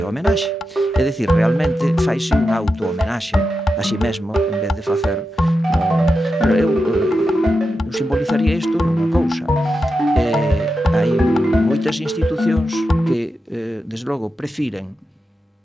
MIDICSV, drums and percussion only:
0, 0, Header, 1, 2, 480
1, 0, Start_track
1, 0, Tempo, 341297
1, 1814, Time_signature, 12, 3, 24, 8
1, 18489, End_track
2, 0, Start_track
2, 0, Title_t, "Calabash"
2, 384, Note_on_c, 9, 36, 60
2, 384, Note_on_c, 9, 38, 67
2, 524, Note_off_c, 9, 36, 0
2, 524, Note_off_c, 9, 38, 0
2, 636, Note_on_c, 9, 38, 18
2, 777, Note_off_c, 9, 38, 0
2, 858, Note_on_c, 9, 38, 60
2, 999, Note_off_c, 9, 38, 0
2, 1107, Note_on_c, 9, 38, 17
2, 1248, Note_off_c, 9, 38, 0
2, 1348, Note_on_c, 9, 36, 58
2, 1348, Note_on_c, 9, 38, 56
2, 1489, Note_off_c, 9, 36, 0
2, 1489, Note_off_c, 9, 38, 0
2, 1823, Note_on_c, 9, 36, 58
2, 1823, Note_on_c, 9, 38, 61
2, 1964, Note_off_c, 9, 36, 0
2, 1964, Note_off_c, 9, 38, 0
2, 2194, Note_on_c, 9, 38, 18
2, 2310, Note_off_c, 9, 38, 0
2, 2310, Note_on_c, 9, 36, 57
2, 2310, Note_on_c, 9, 38, 58
2, 2450, Note_off_c, 9, 36, 0
2, 2450, Note_off_c, 9, 38, 0
2, 2787, Note_on_c, 9, 36, 58
2, 2787, Note_on_c, 9, 38, 60
2, 2928, Note_off_c, 9, 36, 0
2, 2928, Note_off_c, 9, 38, 0
2, 3271, Note_on_c, 9, 36, 67
2, 3271, Note_on_c, 9, 38, 60
2, 3412, Note_off_c, 9, 36, 0
2, 3412, Note_off_c, 9, 38, 0
2, 3518, Note_on_c, 9, 38, 21
2, 3658, Note_off_c, 9, 38, 0
2, 3765, Note_on_c, 9, 36, 60
2, 3765, Note_on_c, 9, 38, 62
2, 3905, Note_off_c, 9, 36, 0
2, 3905, Note_off_c, 9, 38, 0
2, 4000, Note_on_c, 9, 38, 19
2, 4140, Note_off_c, 9, 38, 0
2, 4232, Note_on_c, 9, 36, 57
2, 4232, Note_on_c, 9, 38, 58
2, 4372, Note_off_c, 9, 36, 0
2, 4372, Note_off_c, 9, 38, 0
2, 4699, Note_on_c, 9, 36, 64
2, 4699, Note_on_c, 9, 38, 64
2, 4839, Note_off_c, 9, 36, 0
2, 4839, Note_off_c, 9, 38, 0
2, 5051, Note_on_c, 9, 38, 20
2, 5161, Note_off_c, 9, 38, 0
2, 5161, Note_on_c, 9, 36, 61
2, 5161, Note_on_c, 9, 38, 62
2, 5301, Note_off_c, 9, 36, 0
2, 5301, Note_off_c, 9, 38, 0
2, 5643, Note_on_c, 9, 36, 62
2, 5643, Note_on_c, 9, 38, 61
2, 5784, Note_off_c, 9, 36, 0
2, 5784, Note_off_c, 9, 38, 0
2, 6131, Note_on_c, 9, 36, 64
2, 6131, Note_on_c, 9, 38, 64
2, 6272, Note_off_c, 9, 36, 0
2, 6272, Note_off_c, 9, 38, 0
2, 6377, Note_on_c, 9, 38, 21
2, 6518, Note_off_c, 9, 38, 0
2, 6609, Note_on_c, 9, 36, 68
2, 6609, Note_on_c, 9, 38, 69
2, 6750, Note_off_c, 9, 36, 0
2, 6750, Note_off_c, 9, 38, 0
2, 6851, Note_on_c, 9, 38, 20
2, 6992, Note_off_c, 9, 38, 0
2, 7086, Note_on_c, 9, 36, 62
2, 7086, Note_on_c, 9, 38, 61
2, 7227, Note_off_c, 9, 36, 0
2, 7227, Note_off_c, 9, 38, 0
2, 7575, Note_on_c, 9, 36, 67
2, 7575, Note_on_c, 9, 38, 65
2, 7706, Note_off_c, 9, 38, 0
2, 7706, Note_on_c, 9, 38, 25
2, 7716, Note_off_c, 9, 36, 0
2, 7847, Note_off_c, 9, 38, 0
2, 8070, Note_on_c, 9, 36, 58
2, 8070, Note_on_c, 9, 38, 61
2, 8193, Note_off_c, 9, 38, 0
2, 8193, Note_on_c, 9, 38, 23
2, 8211, Note_off_c, 9, 36, 0
2, 8334, Note_off_c, 9, 38, 0
2, 8442, Note_on_c, 9, 38, 19
2, 8554, Note_off_c, 9, 38, 0
2, 8554, Note_on_c, 9, 36, 67
2, 8554, Note_on_c, 9, 38, 59
2, 8693, Note_off_c, 9, 38, 0
2, 8693, Note_on_c, 9, 38, 21
2, 8694, Note_off_c, 9, 36, 0
2, 8834, Note_off_c, 9, 38, 0
2, 9051, Note_on_c, 9, 36, 64
2, 9051, Note_on_c, 9, 38, 66
2, 9191, Note_off_c, 9, 36, 0
2, 9191, Note_off_c, 9, 38, 0
2, 9284, Note_on_c, 9, 36, 38
2, 9425, Note_off_c, 9, 36, 0
2, 9523, Note_on_c, 9, 36, 42
2, 9663, Note_off_c, 9, 36, 0
2, 9769, Note_on_c, 9, 36, 45
2, 9910, Note_off_c, 9, 36, 0
2, 10012, Note_on_c, 9, 38, 49
2, 10153, Note_off_c, 9, 38, 0
2, 10254, Note_on_c, 9, 38, 58
2, 10394, Note_off_c, 9, 38, 0
2, 10495, Note_on_c, 9, 36, 68
2, 10636, Note_off_c, 9, 36, 0
2, 10732, Note_on_c, 9, 38, 18
2, 10873, Note_off_c, 9, 38, 0
2, 10966, Note_on_c, 9, 36, 54
2, 10966, Note_on_c, 9, 38, 54
2, 11107, Note_off_c, 9, 36, 0
2, 11107, Note_off_c, 9, 38, 0
2, 11202, Note_on_c, 9, 38, 19
2, 11342, Note_off_c, 9, 38, 0
2, 11429, Note_on_c, 9, 36, 58
2, 11570, Note_off_c, 9, 36, 0
2, 11664, Note_on_c, 9, 38, 67
2, 11805, Note_off_c, 9, 38, 0
2, 11909, Note_on_c, 9, 36, 59
2, 12049, Note_off_c, 9, 36, 0
2, 12371, Note_on_c, 9, 36, 59
2, 12371, Note_on_c, 9, 38, 60
2, 12495, Note_off_c, 9, 38, 0
2, 12495, Note_on_c, 9, 38, 18
2, 12512, Note_off_c, 9, 36, 0
2, 12636, Note_off_c, 9, 38, 0
2, 12860, Note_on_c, 9, 36, 58
2, 13000, Note_off_c, 9, 36, 0
2, 13101, Note_on_c, 9, 38, 66
2, 13242, Note_off_c, 9, 38, 0
2, 13345, Note_on_c, 9, 36, 65
2, 13486, Note_off_c, 9, 36, 0
2, 13579, Note_on_c, 9, 38, 18
2, 13719, Note_off_c, 9, 38, 0
2, 13816, Note_on_c, 9, 36, 59
2, 13816, Note_on_c, 9, 38, 53
2, 13957, Note_off_c, 9, 36, 0
2, 13957, Note_off_c, 9, 38, 0
2, 14061, Note_on_c, 9, 38, 17
2, 14202, Note_off_c, 9, 38, 0
2, 14297, Note_on_c, 9, 36, 61
2, 14438, Note_off_c, 9, 36, 0
2, 14544, Note_on_c, 9, 38, 62
2, 14684, Note_off_c, 9, 38, 0
2, 14785, Note_on_c, 9, 36, 64
2, 14926, Note_off_c, 9, 36, 0
2, 15273, Note_on_c, 9, 36, 65
2, 15273, Note_on_c, 9, 38, 65
2, 15392, Note_off_c, 9, 38, 0
2, 15392, Note_on_c, 9, 38, 18
2, 15413, Note_off_c, 9, 36, 0
2, 15533, Note_off_c, 9, 38, 0
2, 15748, Note_on_c, 9, 36, 61
2, 15889, Note_off_c, 9, 36, 0
2, 15982, Note_on_c, 9, 38, 63
2, 16123, Note_off_c, 9, 38, 0
2, 16227, Note_on_c, 9, 36, 57
2, 16367, Note_off_c, 9, 36, 0
2, 16713, Note_on_c, 9, 38, 61
2, 16854, Note_off_c, 9, 38, 0
2, 16950, Note_on_c, 9, 38, 20
2, 17090, Note_off_c, 9, 38, 0
2, 17191, Note_on_c, 9, 36, 60
2, 17332, Note_off_c, 9, 36, 0
2, 17674, Note_on_c, 9, 36, 69
2, 17815, Note_off_c, 9, 36, 0
2, 18146, Note_on_c, 9, 36, 69
2, 18146, Note_on_c, 9, 38, 65
2, 18268, Note_off_c, 9, 38, 0
2, 18268, Note_on_c, 9, 38, 20
2, 18286, Note_off_c, 9, 36, 0
2, 18409, Note_off_c, 9, 38, 0
2, 18489, End_track
0, 0, End_of_file